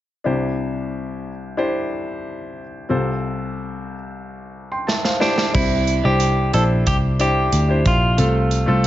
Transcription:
0.24 C2 C3 D4 E4 G4 C5
1.57 D4 E4 G4 C5
2.89 C2 C3 C4 F4 A4 C5
4.72 G5 C6
4.87 E5 A5, snare
5.04 C5 F5, snare
5.20 D4 E4 G4 C5, snare
5.38 snare
5.53 C2 C3 D4 E4 G4 C5, kick, crash
5.87 closed hi-hat
6.03 C2 D4 E4 G4 C5
6.20 closed hi-hat
6.53 A#1 D4 E4 G4 A4 C5, closed hi-hat
6.87 C2 G4, kick, closed hi-hat
7.19 D4 E4 G4 C5, closed hi-hat
7.52 D2, closed hi-hat
7.68 D4 E4 G4 C5
7.86 A#1 F4, kick, closed hi-hat
8.17 C2 C3 A3 C4 F4 A4, closed hi-hat
8.51 closed hi-hat
8.66 C2 A3 C4 F4 A4

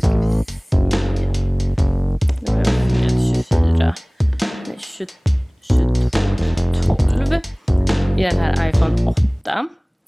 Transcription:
0.03 A1, kick, closed hi-hat
0.48 F#1, closed hi-hat
0.72 F#1, kick, closed hi-hat
0.91 snare, closed hi-hat
1.16 closed hi-hat
1.34 closed hi-hat
1.60 closed hi-hat
1.78 F#1, kick, closed hi-hat
2.21 kick, closed hi-hat
2.47 A1, closed hi-hat
2.65 B1, snare, closed hi-hat
2.90 snare, closed hi-hat
3.09 closed hi-hat
3.35 closed hi-hat
3.51 E2, kick, closed hi-hat
3.97 closed hi-hat
4.20 kick, closed hi-hat
4.40 snare, closed hi-hat
4.65 closed hi-hat
4.83 closed hi-hat
5.09 closed hi-hat
5.26 kick, closed hi-hat
5.70 B1, kick, closed hi-hat
5.95 closed hi-hat
6.13 G1, snare, closed hi-hat
6.38 E1, snare, closed hi-hat
6.57 F1, closed hi-hat
6.82 closed hi-hat
6.99 F#1, kick, closed hi-hat
7.26 closed hi-hat
7.44 F#1, closed hi-hat
7.68 F#1, kick, closed hi-hat
7.87 snare, closed hi-hat
8.30 F#1, closed hi-hat
8.56 closed hi-hat
8.73 A#1, kick, snare, closed hi-hat
8.97 closed hi-hat
9.17 kick, closed hi-hat

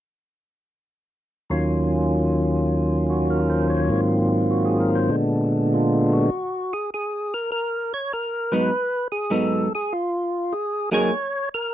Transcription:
1.50 D#2 D#3 F#3 C#4 F4
3.10 F#4
3.30 A#4
3.50 C5
3.70 C#5
3.89 G#2 D#3 F#3 A#3 C4 F4
4.51 F#4
4.65 G#4
4.80 A#4
4.95 C5
5.09 A#2 D3 G#3 B3 D4
5.74 F4
6.13 F#4
6.73 G#4
6.94 G#4
7.34 A#4
7.52 A#4
7.94 C#5
8.13 A#4
8.52 G#2 F#3 B3 D#4 B4
9.12 G#4
9.30 G#2 F#3 B3 D#4 A4
9.75 G#4
9.93 F4
10.53 G#4
10.91 F#3 A#3 D#4 G#4 C#5
11.54 A#4

